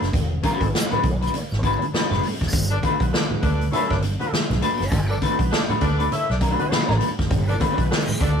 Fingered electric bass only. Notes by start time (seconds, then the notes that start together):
0.02 F#1
0.14 E1
0.61 G#1
0.91 muted fingered electric bass stroke
1.04 B1
1.52 G#1
1.93 muted fingered electric bass stroke
2.11 F#1
2.41 E1
2.53 G1
3.00 B1
3.31 muted fingered electric bass stroke
3.43 D2
3.91 G1
4.32 muted fingered electric bass stroke
4.50 B1
4.80 F#1
4.92 G1
5.39 B1
5.70 muted fingered electric bass stroke
5.82 D2
6.30 B1
6.72 muted fingered electric bass stroke
6.90 A1
7.19 F#1
7.31 G1
7.78 B1
8.09 muted fingered electric bass stroke
8.21 D2